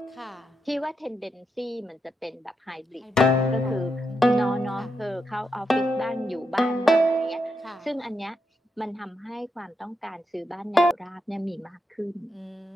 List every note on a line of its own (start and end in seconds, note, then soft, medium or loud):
0.00 1.94 E4 soft
3.17 6.16 C3 soft
3.17 4.16 C4 medium
4.22 5.65 B3 medium
5.70 6.19 C4 medium
6.19 6.54 B3 medium
6.58 6.86 B3 soft
6.88 9.79 E4 medium
10.77 10.91 F4 medium